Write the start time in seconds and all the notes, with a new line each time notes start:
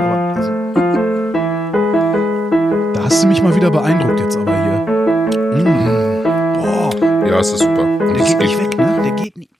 Already playing: F3 F4 F5
0.35 A3 A4 C5
0.76 F3 F4 F5
0.95 A3 A4 C5
1.34 E3 E4 E5
1.73 G#3 G#4 B4
1.93 E3 E4 E5
2.13 G#3 G#4 B4
2.52 E3 E4 E5
2.71 G#3 G#4 B4
3.10 E3 E4 E5
3.50 G#3 G#4 B4
3.89 E3 E4 E5
4.08 G#3 G#4 B4
4.47 E3 E4 E5
4.87 A3 A4 C#5
5.06 E3 E4 E5
5.26 A3 A4 C#5
5.65 E3 E4 E5
5.85 A3 A4 C#5
6.25 E3 E4 E5
6.63 G#3 G#4 C5
7.02 E3 E4 E5
7.21 G#3 G#4 C5
7.60 E3 E4 E5
8.00 G#3 G#4 B4
8.20 E3 E4 E5
8.39 G#3 G#4 B4
8.78 E3 E4 E5
8.97 G#3 G#4 B4